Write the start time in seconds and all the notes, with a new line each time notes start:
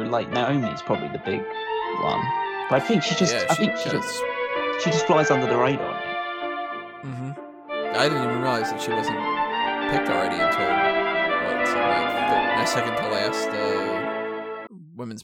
Already playing: A1 A2
0.01 C#4 A4
0.32 D2 F4 D5
0.63 E5
0.93 A3 F4 F5
1.24 A1 A2 A4 G5
1.53 A5
1.67 A#5
1.83 A3 F4 C6
2.13 G1 G2 G4 A#5
2.43 A5
2.60 G5
2.74 A#3 E4 F5
3.03 G1 G2 A#4 E5
3.34 C5
3.63 A#3 E4 B4
3.93 G#1 G#2 B4
4.22 C#5
4.54 D4 F4 D5
4.84 A1 A2 A4 E5
5.00 F5
5.14 G5
5.31 F5
5.46 C#4 G4 E5
5.77 D2 D3 F4 D5
6.41 D4 F4
6.72 A1 A2
7.37 D4 F4
7.67 D2 A3 D4 F4 A4 D5
7.83 F5
7.97 E5
8.29 F5
8.44 A5
8.60 F1 F2 A3 D4 A4 G5
8.90 A5
9.07 A#5
9.20 C6
9.36 A5
9.50 G1 G2 A#3 D4 G4 A#5
9.66 G5
9.81 A5
9.95 G5
10.10 F5
10.39 G3 E4 G4 E5
10.56 F5
10.70 G5
10.84 E5
11.00 F5
11.15 E5
11.29 G#1 G#2 B3 D4 F4 D5
11.58 E5
11.75 G#5
11.89 F5
12.18 B3 D4 F4 D5 G#5
12.34 A5
12.49 B5
12.63 E5
12.78 F5
12.94 D5
13.09 A1 A2 A3 C#4 E4 A4 E5
14.02 C#3
14.34 A2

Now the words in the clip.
late, Naomi's probably the big one. But I think she just yeah, I she think she just she just flies under the radar now. Mm-hmm. I didn't even realize that she wasn't picked already until what's it my thir- my second to last uh women's